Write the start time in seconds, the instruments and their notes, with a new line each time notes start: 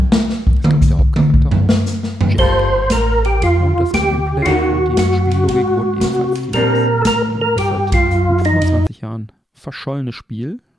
0.12 snare
0.29 snare
0.47 kick
0.64 mid tom
0.81 kick, hi-hat pedal
0.99 kick
1.16 mid tom
1.34 kick
1.51 floor tom
1.69 snare
1.86 snare, hi-hat pedal
2.03 snare
2.21 floor tom
2.38 tonewheel organ G1 C5, hollow-body jazz guitar G3 A#3 F4 A4, kick, crash
2.90 tonewheel organ A1 A#4, kick, snare, hi-hat pedal, ride
3.25 tonewheel organ G4, ride
3.42 tonewheel organ F2 F4, kick, ride
3.76 tonewheel organ F2
3.93 tonewheel organ D2 G4, kick, snare, hi-hat pedal, ride
4.42 tonewheel organ D#2 F4 F#4, hollow-body jazz guitar D#3 A#3, kick, ride
4.46 hollow-body jazz guitar C#4 F#4
4.97 tonewheel organ F#2 F#4, kick, snare, hi-hat pedal, ride
5.31 ride
5.48 tonewheel organ G#2, kick, ride
6.01 tonewheel organ C3, kick, snare, hi-hat pedal, ride
6.35 ride
6.53 tonewheel organ A#2 A#4, hollow-body jazz guitar G3 C4 D4, kick, ride
7.02 tonewheel organ A2 A4, kick, snare, hi-hat pedal, ride
7.07 tonewheel organ A#4
7.41 tonewheel organ A#4
7.57 tonewheel organ G2 G4, kick, ride
7.92 tonewheel organ F4, kick, ride
8.09 tonewheel organ F#2, hi-hat pedal
8.45 tonewheel organ D#4, ride
8.61 tonewheel organ F2, kick, ride